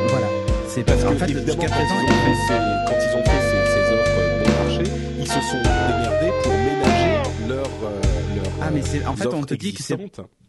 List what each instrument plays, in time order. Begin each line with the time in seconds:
Already playing: fingered electric bass G2, tonewheel organ E4 A#4 D5, harmonica C5
0.09 ride
0.48 kick, snare, ride
0.87 fingered electric bass G1, clean electric guitar G2 F3 B3 D4, tonewheel organ A3 B3 F4, kick, ride
1.28 ride
1.66 fingered electric bass G1, ride
1.72 harmonica F5 G5 A#5
2.06 fingered electric bass G1, clean electric guitar G2 F3 B3 D4, ride
2.10 snare
2.47 harmonica A#4 D5 F5, ride
2.87 harmonica D#5, ride
3.26 fingered electric bass G1, harmonica G4 A#4 D5, kick, ride
3.66 ride
4.06 fingered electric bass G1, ride
4.45 fingered electric bass D2, clean electric guitar G2 F3 B3 D4, snare, ride
4.85 ride
5.26 snare, ride
5.30 harmonica F5 G5 A#5
5.50 harmonica G5
5.64 fingered electric bass F1, clean electric guitar F3 C4 D#4 A4, tonewheel organ E4 G#4 A#4, kick, ride
5.69 harmonica F#5
5.90 harmonica F5
6.03 tonewheel organ D#4 G4 A4, ride
6.11 harmonica D#5
6.31 harmonica C5
6.44 fingered electric bass F1, ride
6.49 harmonica G4
6.83 fingered electric bass F1, clean electric guitar F3 C4 D#4 A4, snare, ride
6.88 harmonica F4
7.24 ride
7.65 ride
8.03 fingered electric bass F1, kick, ride
8.45 ride
8.83 fingered electric bass F1, ride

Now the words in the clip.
Voilà. C'est Parce que en fait, évidemment quand présent, ils ont il- fait ces quand ils ont fait ces, ces offres euh, bon marché, ils se sont démerdés pour ménager leur euh, leur Ah, mais euh, c'est- en fait, on te dit que c'est- existantes.